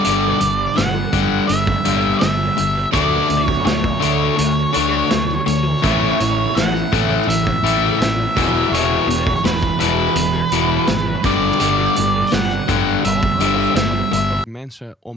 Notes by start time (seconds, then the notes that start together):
Already playing: G2 D3 G3 B3 D4 G4 D5
0.04 G1 G2 D3 G3, closed hi-hat
0.40 G1 G2 D3, closed hi-hat
0.76 G1 G2 D3 F#5, snare, closed hi-hat
1.13 G1 G2 D3 G3, kick, closed hi-hat
1.47 G1 G2 D3 E5, closed hi-hat
1.67 kick
1.85 G1 G2 D3 G3, closed hi-hat
2.19 G2 D3 E5, snare, closed hi-hat
2.23 G1
2.57 G1 G2 D3, closed hi-hat
2.91 D2 D3 A3 D4 D5, kick, closed hi-hat
2.95 F#4
3.28 D2 D3 A3, closed hi-hat
3.45 C#5, kick
3.65 D2 D3 A3 C#5, snare, closed hi-hat
3.84 kick
4.00 D2 D3 A3 D4 C#5, closed hi-hat
4.37 D2 D3 A3, closed hi-hat
4.73 D2 D3 A3 D4, closed hi-hat
5.10 D2 D3 A3, snare, closed hi-hat
5.46 D2 D3 A3 C#5, closed hi-hat
5.82 A1 A2 E3 A3 C#4 E4, kick, closed hi-hat
6.20 A1 A2 E3, closed hi-hat
6.55 A1 A2 E3 F#5, snare, closed hi-hat
6.92 A1 A2 E3 A3, kick, closed hi-hat
7.27 A1 A2 E3 E5, closed hi-hat
7.47 kick
7.63 A1 A2 E3 A3, closed hi-hat
7.99 A1 A2 E3 E5, snare, closed hi-hat
8.35 E1 E2 B2 E3 G#3 B3 G#4, kick, closed hi-hat
8.71 E1 E2 B2 E3 C#5, closed hi-hat
9.07 E1 E2 B2, closed hi-hat
9.27 kick
9.44 E1 E2 B2 B4, snare, closed hi-hat
9.63 kick
9.79 E1 E2 B2 E3 B4, closed hi-hat
10.16 E1 E2 B2, closed hi-hat
10.52 E1 E2 B2 E3, closed hi-hat
10.87 G#1 E2 B2, snare, closed hi-hat
11.22 G1 G2 D3 G3 B3 D4 G4 D5, kick, closed hi-hat
11.60 G1 G2 D3 G3, closed hi-hat
11.96 G1 G2 D3, closed hi-hat
12.32 G1 G2 D3 F#5, snare, closed hi-hat
12.68 G1 G2 D3 G3, kick, closed hi-hat
13.04 G1 G2 D3 E5, closed hi-hat
13.23 kick
13.40 G1 G2 D3 G3, closed hi-hat
13.75 G1 G2 D3 E5, snare, closed hi-hat
14.11 G1 G2 D3 E5, closed hi-hat